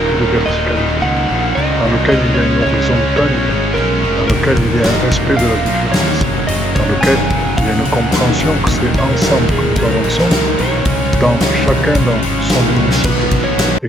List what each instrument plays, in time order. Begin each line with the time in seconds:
Already playing: fingered electric bass D#1, overdriven electric guitar D#2 A#2 D#3 A#3, electric slide guitar A#4
0.08 steel-string acoustic guitar A#3 D#4 F#4
0.21 overdriven electric guitar D#2 A#2 D#3
0.46 fingered electric bass D#1, overdriven electric guitar D#2, steel-string acoustic guitar D#3 A#3 D#4 F#4, electric slide guitar D#5
0.50 overdriven electric guitar A#2 D#3
0.76 overdriven electric guitar D#2 A#2 D#3, steel-string acoustic guitar D#3 A#3 D#4 F#4
0.89 steel-string acoustic guitar A#3 D#4 F#4
1.01 fingered electric bass C#2, overdriven electric guitar D#2 A#2 D#3, electric slide guitar F#5
1.15 steel-string acoustic guitar A#3 D#4 F#4
1.29 fingered electric bass A#1, overdriven electric guitar D#2 A#2 D#3, steel-string acoustic guitar D#3 A#3 D#4 F#4
1.55 fingered electric bass C#2, overdriven electric guitar D#2 A#2 D#3, steel-string acoustic guitar D#3 A#3 D#4, electric slide guitar D#5
1.59 steel-string acoustic guitar F#4
1.72 steel-string acoustic guitar A#3 D#4 F#4
1.83 fingered electric bass C2, overdriven electric guitar D#2 A#2 D#3, steel-string acoustic guitar D#3 A#3 D#4
1.87 steel-string acoustic guitar F#4
1.99 steel-string acoustic guitar A#3 D#4 F#4
2.09 fingered electric bass C#2, overdriven electric guitar C#3 G#3 C#4, steel-string acoustic guitar C#3 F3 G#3, electric slide guitar D#5
2.13 steel-string acoustic guitar C#4 F4
2.25 steel-string acoustic guitar G#3 C#4 F4
2.34 overdriven electric guitar C#3 G#3, electric slide guitar C#5
2.39 overdriven electric guitar C#4
2.62 fingered electric bass C#2, overdriven electric guitar C#3 G#3 C#4, steel-string acoustic guitar C#3, electric slide guitar C#5
2.67 steel-string acoustic guitar F3 G#3 C#4 F4
2.93 overdriven electric guitar C#3 G#3 C#4, steel-string acoustic guitar F3 G#3
2.97 steel-string acoustic guitar C#4
3.18 fingered electric bass B1, overdriven electric guitar C#3 G#3 C#4, electric slide guitar C#5
3.36 steel-string acoustic guitar G#3 C#4 F4
3.47 fingered electric bass G#1, overdriven electric guitar C#3 G#3 C#4, steel-string acoustic guitar F3 G#3
3.52 steel-string acoustic guitar C#4 F4
3.73 overdriven electric guitar C#3 G#3 C#4, steel-string acoustic guitar C#3 F3, electric slide guitar A#4
3.78 fingered electric bass B1, steel-string acoustic guitar G#3 C#4 F4
3.91 steel-string acoustic guitar G#3 C#4 F4
4.00 fingered electric bass F1, overdriven electric guitar C#3 G#3 C#4, steel-string acoustic guitar F3
4.05 steel-string acoustic guitar G#3 C#4 F4
4.18 steel-string acoustic guitar G#3 C#4 F4
4.28 fingered electric bass D#1, overdriven electric guitar D#2 A#2 D#3, steel-string acoustic guitar D#3, electric slide guitar A#4, kick, open hi-hat
4.32 steel-string acoustic guitar A#3 D#4 F#4
4.44 steel-string acoustic guitar A#3 D#4 F#4
4.57 overdriven electric guitar D#2 A#2 D#3, kick, open hi-hat
4.82 fingered electric bass F#1, overdriven electric guitar D#2 A#2, steel-string acoustic guitar D#3 A#3, electric slide guitar D#5, snare, open hi-hat
4.86 overdriven electric guitar D#3, steel-string acoustic guitar D#4 F#4
5.12 fingered electric bass F1, overdriven electric guitar A#2 F3 A#3, steel-string acoustic guitar F3 A#3 C#4 F4, kick, open hi-hat
5.37 fingered electric bass D#1, overdriven electric guitar A#2 F3, electric slide guitar F5, open hi-hat
5.41 overdriven electric guitar A#3
5.54 steel-string acoustic guitar A#3 C#4 F4
5.65 fingered electric bass B1, overdriven electric guitar A#2 F3 A#3, steel-string acoustic guitar F3 A#3 C#4, open hi-hat
5.70 steel-string acoustic guitar F4
5.92 fingered electric bass D#2, overdriven electric guitar A#2, steel-string acoustic guitar F3 A#3 C#4 F4, electric slide guitar C#5, snare, open hi-hat
5.96 overdriven electric guitar F3 A#3
6.08 steel-string acoustic guitar A#3 C#4 F4
6.18 fingered electric bass F#1, overdriven electric guitar F#2 C#3, steel-string acoustic guitar F#3 A#3 C#4 G#4, kick, open hi-hat
6.22 overdriven electric guitar F#3
6.34 steel-string acoustic guitar A#3 C#4 G#4
6.47 fingered electric bass F#1, overdriven electric guitar F#2 C#3 F#3, steel-string acoustic guitar F#3 A#3 C#4 G#4, electric slide guitar D#5, open hi-hat
6.60 steel-string acoustic guitar A#3 C#4 G#4
6.75 overdriven electric guitar F#2 C#3 F#3, electric slide guitar C#5, kick, open hi-hat
7.01 fingered electric bass F#1, overdriven electric guitar F#2 C#3 F#3, steel-string acoustic guitar F#3 A#3, electric slide guitar G#5, snare, open hi-hat
7.05 steel-string acoustic guitar C#4 G#4
7.29 overdriven electric guitar F#2 C#3 F#3, steel-string acoustic guitar F#3 A#3 C#4 G#4, kick, open hi-hat
7.45 steel-string acoustic guitar A#3 C#4 G#4
7.57 fingered electric bass D#1, overdriven electric guitar F#2 C#3 F#3, electric slide guitar F#5, kick, open hi-hat
7.72 steel-string acoustic guitar A#3 C#4 G#4
7.83 fingered electric bass C#2, overdriven electric guitar F#2 C#3 F#3, steel-string acoustic guitar F#3 A#3, open hi-hat
7.89 steel-string acoustic guitar C#4 G#4
8.11 fingered electric bass D#2, overdriven electric guitar F#2 C#3 F#3, steel-string acoustic guitar F#3 A#3 C#4 G#4, snare, open hi-hat
8.40 fingered electric bass F#1, overdriven electric guitar F#2 C#3 F#3, steel-string acoustic guitar F#3 A#3 C#4, open hi-hat
8.44 steel-string acoustic guitar G#4
8.52 steel-string acoustic guitar C#4 G#4
8.56 steel-string acoustic guitar A#3
8.66 fingered electric bass D#1, overdriven electric guitar D#2 A#2 D#3, steel-string acoustic guitar D#3 A#3 D#4 F#4, kick, open hi-hat
8.81 steel-string acoustic guitar A#3 D#4 F#4
8.94 overdriven electric guitar D#2 A#2 D#3, kick, open hi-hat
8.98 electric slide guitar C#5
9.12 electric slide guitar A#4
9.20 fingered electric bass D#1, overdriven electric guitar D#2 A#2 D#3, steel-string acoustic guitar D#3 A#3 D#4 F#4, snare, open hi-hat
9.47 overdriven electric guitar D#2 A#2 D#3, steel-string acoustic guitar D#3 A#3 D#4, kick, open hi-hat
9.52 steel-string acoustic guitar F#4, electric slide guitar G#4
9.76 fingered electric bass C#2, overdriven electric guitar D#2 A#2 D#3, electric slide guitar A#4, kick, open hi-hat
9.91 steel-string acoustic guitar A#3 D#4 F#4
10.01 fingered electric bass A#1, overdriven electric guitar D#2 A#2 D#3, steel-string acoustic guitar D#3 A#3 D#4 F#4, open hi-hat
10.18 snare
10.30 fingered electric bass C#2, overdriven electric guitar D#2 A#2 D#3, steel-string acoustic guitar D#3 A#3 D#4 F#4, electric slide guitar A#4, snare, open hi-hat
10.45 steel-string acoustic guitar A#3 D#4 F#4
10.58 fingered electric bass B1, overdriven electric guitar D#2 A#2 D#3, steel-string acoustic guitar D#3 A#3 D#4, electric slide guitar C#5, open hi-hat
10.63 steel-string acoustic guitar F#4
10.73 steel-string acoustic guitar A#3 D#4 F#4
10.85 fingered electric bass C#2, overdriven electric guitar C#3 G#3 C#4, steel-string acoustic guitar C#3 F3 G#3 C#4 F4, kick, open hi-hat
10.99 steel-string acoustic guitar G#3 C#4 F4
11.13 overdriven electric guitar C#3 G#3 C#4, kick, open hi-hat
11.40 fingered electric bass C#2, steel-string acoustic guitar C#3 F3 G#3 C#4 F4, overdriven electric guitar C#3 G#3 C#4, snare, open hi-hat
11.68 overdriven electric guitar C#3 G#3 C#4, steel-string acoustic guitar F3 G#3 C#4 F4, kick, open hi-hat
11.82 steel-string acoustic guitar G#3 C#4 F4
11.95 fingered electric bass B1, overdriven electric guitar C#3 G#3 C#4, kick, open hi-hat
12.10 steel-string acoustic guitar G#3 C#4 F4
12.21 fingered electric bass G#1, overdriven electric guitar C#3 G#3 C#4, steel-string acoustic guitar F3, open hi-hat
12.26 steel-string acoustic guitar G#3 C#4 F4
12.49 fingered electric bass B1, overdriven electric guitar C#3 G#3 C#4, steel-string acoustic guitar C#3 F3 G#3 C#4 F4, snare, open hi-hat
12.76 fingered electric bass C#2, overdriven electric guitar C#3 G#3 C#4, steel-string acoustic guitar F3 G#3 C#4 F4, high tom
12.90 steel-string acoustic guitar G#3 C#4 F4, snare
13.04 fingered electric bass B1, overdriven electric guitar B2 F#3 B3, steel-string acoustic guitar B2 D#3 B3 D#4, electric slide guitar B4, kick, crash
13.09 steel-string acoustic guitar F#4
13.31 fingered electric bass B1, steel-string acoustic guitar D#3 B3 D#4, kick, ride
13.36 steel-string acoustic guitar F#4
13.44 electric slide guitar C#5
13.57 fingered electric bass B1, steel-string acoustic guitar B2 D#3 B3, snare, ride
13.62 steel-string acoustic guitar D#4 F#4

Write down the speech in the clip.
plus de verticalité, dans lesquelles il y a une horizontalité, dans lesquelles il y a un respect de la différence, dans lequel il y a une compréhension que c'est ensemble que nous avançons, dans chacun dans son unicité, et